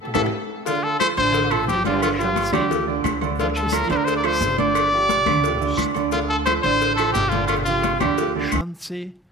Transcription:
0.14 upright bass A1, grand piano E4 G4 A4, trumpet A4, high bongo, high conga, high timbale, claves, maracas
0.66 grand piano D3 D4 D5, trumpet F4, cowbell, high conga, maracas
0.83 trumpet A4, high conga
1.00 grand piano F3 F4 A4, trumpet C5, cowbell, high conga, low agogo, claves, maracas
1.17 upright bass A1, grand piano D3 D4 D5, trumpet C5, cowbell, high conga, low agogo, maracas
1.34 cowbell, high conga, maracas
1.51 grand piano F3 F4 A4, trumpet A4, cowbell, high conga, low agogo, claves
1.68 upright bass G1, trumpet G4, cowbell, maracas
1.85 grand piano D3 D4 D5, trumpet F4, high conga, low agogo, maracas
2.02 trumpet F4, cowbell, high conga, low agogo, claves, maracas
2.19 grand piano F3 F4 G4, trumpet F4, high conga, maracas
2.36 cowbell, high conga, low agogo, maracas
2.52 upright bass D2, grand piano D3 D4 D5, trumpet G4, high conga, low conga, low agogo, claves, maracas
2.69 grand piano F3 F4 G4, cowbell, high conga, low conga, maracas
2.87 grand piano D3 D4 D5, high conga
3.04 upright bass D2, cowbell, high conga, low timbale, low agogo, claves, maracas
3.21 grand piano D3 D4 D5, high conga, low agogo, maracas
3.38 grand piano D3 D4 D5, trumpet F4, cowbell, high conga, maracas
3.56 trumpet A4, high conga, maracas
3.72 grand piano F3 F4 A4, trumpet A#4, cowbell, high conga, low agogo, claves, maracas
3.90 upright bass D2, grand piano D3 D4 D5, trumpet C5, cowbell, high conga, low agogo, maracas
3.97 trumpet A#4
4.05 trumpet C5, cowbell, high conga, maracas
4.17 trumpet D5
4.24 grand piano F3 F4 A4, trumpet C5, cowbell, high conga, low agogo, claves
4.41 upright bass G1, cowbell, high conga, low timbale, maracas
4.58 grand piano D3 D4 D5, trumpet D5, high conga, low agogo, maracas
4.75 cowbell, low agogo, claves, maracas
4.92 grand piano F3 F4 G4, high conga
5.09 cowbell, high conga, low agogo, maracas
5.26 upright bass D2, grand piano D3 D4 D5, high conga, low conga, low agogo, claves, maracas
5.44 grand piano F3 F4 G4, cowbell, high conga, maracas
5.61 grand piano D3 D4 D5, high conga, maracas
5.77 upright bass D2, cowbell, high conga, low agogo, claves, maracas
5.94 grand piano D3 D4 D5, high conga, low agogo, maracas
6.12 grand piano D3 D4 D5, trumpet F4, cowbell, high conga, maracas
6.29 trumpet A4, high conga
6.46 grand piano F3 F4 A4, trumpet C5, cowbell, high conga, low agogo, claves, maracas
6.63 upright bass A1, grand piano D3 D4 D5, trumpet C5, cowbell, high conga, low agogo, maracas
6.81 cowbell, high conga, maracas
6.96 grand piano F3 F4, trumpet A4, cowbell, high conga, low agogo, claves, maracas
7.00 grand piano A4
7.13 upright bass G1, trumpet G4, cowbell, high conga, low timbale, maracas
7.29 trumpet F4, high conga, low agogo, maracas
7.33 grand piano D3 D4 D5
7.47 trumpet F4, cowbell, low agogo, claves, maracas
7.64 grand piano F3 F4 G4, trumpet F4, high conga, maracas
7.83 cowbell, high conga, low agogo, maracas
8.00 upright bass D2, grand piano D3 D4 D5, trumpet G4, high conga, low conga, low agogo, claves, maracas
8.18 grand piano F3 F4 G4, cowbell, maracas
8.35 grand piano D3 D4 D5, high conga
8.52 upright bass D2, cowbell, high conga, low agogo, claves, maracas

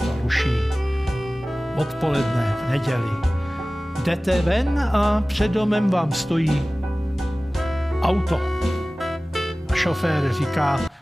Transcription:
Already playing: tonewheel organ B3 C#4 G4
0.00 upright bass C#2, grand piano C#4 G4 B4, snare
0.35 grand piano C#4 G4 B4, tenor saxophone A4
0.70 grand piano C#4 G4 B4, closed hi-hat
0.75 tenor saxophone G4
1.07 upright bass B1, grand piano C#4 G4 B4, kick, closed hi-hat
1.43 grand piano C#4 G4 A4, tenor saxophone E4
1.78 grand piano C#4 G4 B4, tenor saxophone E4, closed hi-hat
2.14 upright bass A1, grand piano C#4 G4 B4, snare, closed hi-hat
2.51 grand piano C#4 G4 C#5
2.86 grand piano C#4 G4 B4, tenor saxophone C#4, closed hi-hat
3.22 upright bass E2, tonewheel organ G3 B3 C#4, grand piano C#4 G4 B4, tenor saxophone C#4, kick, closed hi-hat
3.59 grand piano C#4 G4 A4
3.95 grand piano C#4 G4 B4, snare, closed hi-hat
4.30 upright bass C#2, grand piano C#4 G4 A4, snare, closed hi-hat
4.66 grand piano C#4 G4 B4
5.03 grand piano C#4 G4 B4, closed hi-hat
5.38 upright bass B1, grand piano C#4 G4 B4, kick, closed hi-hat
5.75 grand piano C#4 G4 B4
6.11 grand piano C#4 G4 B4, closed hi-hat
6.46 upright bass C#2, grand piano C#4 G4 B4, snare, closed hi-hat
6.83 grand piano C#4 G4 B4
7.18 grand piano C#4 G4 B4, kick, snare, closed hi-hat
7.54 upright bass D2, tonewheel organ C4 E4 F#4, grand piano E4 F#4 C5, tenor saxophone E4, kick, closed hi-hat
7.90 grand piano E4 F#4 A4, tenor saxophone F#4
8.27 grand piano E4 F#4 C5, tenor saxophone F#4, closed hi-hat
8.61 upright bass E2, grand piano E4 F#4 C5, snare, closed hi-hat
8.98 grand piano E4 F#4 C5, tenor saxophone E4
9.33 grand piano E4 F#4 C5, tenor saxophone A4, closed hi-hat
9.69 upright bass F#2, grand piano E4 F#4 C5, tenor saxophone F#4, kick, closed hi-hat
10.06 grand piano E4 F#4 C5
10.42 grand piano E4 F#4 C5, tenor saxophone E4, closed hi-hat
10.76 upright bass E2, grand piano E4 F#4 C5, snare, closed hi-hat

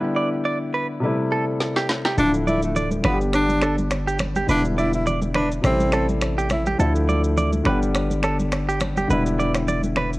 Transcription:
Already playing: grand piano D3 G3 B3 E4
0.16 clean electric guitar D5
0.45 clean electric guitar D5
0.74 clean electric guitar B4
1.00 grand piano C3 G3 A3
1.05 grand piano E4
1.32 clean electric guitar A4
1.60 snare
1.76 clean electric guitar G4, snare
1.89 snare
2.05 clean electric guitar G4, snare
2.17 808-style bass D1, grand piano D3 F3 A3 E4, tenor saxophone D4, clean electric guitar A4, shaker
2.34 shaker
2.47 tenor saxophone E4, clean electric guitar D5, high conga, shaker
2.62 tenor saxophone A3, shaker
2.76 clean electric guitar D5, low conga, shaker
2.91 high conga, shaker
3.02 808-style bass G1, grand piano D3 G3 B3, tenor saxophone B3, clean electric guitar B4, finger snap, cross-stick, low conga
3.07 grand piano F4
3.13 grand piano G4
3.21 shaker
3.33 tenor saxophone D4, finger snap, cross-stick, shaker
3.48 high conga, shaker
3.61 clean electric guitar A4, finger snap, cross-stick, shaker
3.78 high conga, shaker
3.91 finger snap, cross-stick, shaker
4.07 clean electric guitar G4, shaker
4.19 finger snap, cross-stick, high conga, low conga, shaker
4.35 clean electric guitar G4, high conga, shaker
4.46 808-style bass E1, grand piano D3 F3 B3, tenor saxophone D4, clean electric guitar B4, shaker
4.51 grand piano G3 E4
4.65 shaker
4.78 tenor saxophone E4, clean electric guitar D5, high conga, shaker
4.93 tenor saxophone E4, shaker
5.07 clean electric guitar D5, low conga, shaker
5.21 high conga, shaker
5.34 tenor saxophone D4, clean electric guitar B4, finger snap, cross-stick, low conga
5.52 shaker
5.62 808-style bass A1, grand piano C3 G3 A3, tenor saxophone C4, finger snap, cross-stick, shaker
5.67 grand piano E4
5.79 high conga, shaker
5.92 clean electric guitar A4, finger snap, cross-stick, shaker
6.09 high conga, shaker
6.21 finger snap, cross-stick, shaker
6.38 clean electric guitar G4, shaker
6.49 tenor saxophone E4, finger snap, cross-stick, high conga, low conga, shaker
6.66 clean electric guitar G4, high conga, shaker
6.78 808-style bass D2, grand piano D3 F3 A3 E4, clean electric guitar A4, shaker
6.95 shaker
7.09 clean electric guitar D5, high conga, shaker
7.24 shaker
7.37 clean electric guitar D5, low conga, shaker
7.52 high conga, shaker
7.64 808-style bass G1, grand piano D3 G3 B3, clean electric guitar B4, finger snap, cross-stick, low conga
7.68 grand piano G4
7.82 shaker
7.95 finger snap, cross-stick, shaker
8.10 high conga, shaker
8.23 clean electric guitar A4, finger snap, cross-stick, shaker
8.39 high conga, shaker
8.52 finger snap, cross-stick, shaker
8.69 clean electric guitar G4, shaker
8.80 finger snap, cross-stick, high conga, low conga, shaker
8.97 clean electric guitar G4, high conga, shaker
9.08 808-style bass E1, grand piano D3 G3 B3, clean electric guitar B4, shaker
9.13 grand piano E4
9.26 shaker
9.39 clean electric guitar D5, high conga, shaker
9.54 finger snap, cross-stick, shaker
9.68 clean electric guitar D5, low conga, shaker
9.83 high conga, shaker
9.96 clean electric guitar B4, finger snap, cross-stick, low conga
10.13 shaker

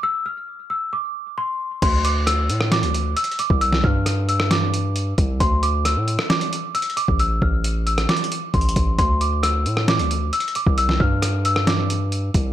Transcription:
0.03 celesta E6
0.26 celesta F6
0.70 celesta E6
0.93 celesta D6
1.38 celesta C6
1.82 808-style bass D2, celesta C6, kick, closed hi-hat, crash
2.05 celesta D6, closed hi-hat
2.26 celesta E6, cross-stick, closed hi-hat
2.49 808-style bass A2, closed hi-hat
2.61 cross-stick
2.72 celesta D6, snare, closed hi-hat
2.83 808-style bass D2, closed hi-hat
2.94 closed hi-hat
3.16 celesta E6, closed hi-hat
3.24 closed hi-hat
3.31 closed hi-hat
3.39 celesta D6, closed hi-hat
3.50 808-style bass C2, kick
3.61 celesta E6, closed hi-hat
3.73 snare
3.84 808-style bass G2, celesta F6, kick
4.06 cross-stick, closed hi-hat
4.29 celesta E6, closed hi-hat
4.40 cross-stick
4.51 celesta D6, snare, closed hi-hat
4.74 closed hi-hat
4.96 closed hi-hat
5.18 808-style bass C2, kick, closed hi-hat
5.40 808-style bass D2, celesta C6, kick, closed hi-hat
5.63 celesta D6, closed hi-hat
5.85 celesta E6, cross-stick, closed hi-hat
5.96 808-style bass A2
6.08 closed hi-hat
6.19 cross-stick
6.30 celesta D6, snare, closed hi-hat
6.41 closed hi-hat
6.53 closed hi-hat
6.75 celesta E6, closed hi-hat
6.82 closed hi-hat
6.90 closed hi-hat
6.97 celesta D6, closed hi-hat
7.08 808-style bass A1, kick
7.19 celesta E6, closed hi-hat
7.42 808-style bass A1, celesta F6, kick
7.64 closed hi-hat
7.87 celesta E6, closed hi-hat
7.98 cross-stick, closed hi-hat
8.09 celesta D6, snare, closed hi-hat
8.17 closed hi-hat
8.24 closed hi-hat
8.32 closed hi-hat
8.54 808-style bass A1, celesta C6, kick, closed hi-hat
8.61 closed hi-hat
8.69 closed hi-hat
8.76 808-style bass A1, kick, closed hi-hat
8.99 808-style bass D2, celesta C6, kick, closed hi-hat
9.21 celesta D6, closed hi-hat
9.43 celesta E6, cross-stick, closed hi-hat
9.66 808-style bass A2, closed hi-hat
9.77 cross-stick
9.88 celesta D6, snare, closed hi-hat
9.99 808-style bass D2, closed hi-hat
10.11 closed hi-hat
10.33 celesta E6, closed hi-hat
10.40 closed hi-hat
10.48 closed hi-hat
10.55 celesta D6, closed hi-hat
10.67 808-style bass C2, kick
10.78 celesta E6, closed hi-hat
10.89 snare
11.00 808-style bass G2, celesta F6, kick
11.22 cross-stick, closed hi-hat
11.45 celesta E6, closed hi-hat
11.56 cross-stick
11.67 celesta D6, snare, closed hi-hat
11.90 closed hi-hat
12.12 closed hi-hat
12.34 808-style bass C2, kick, closed hi-hat

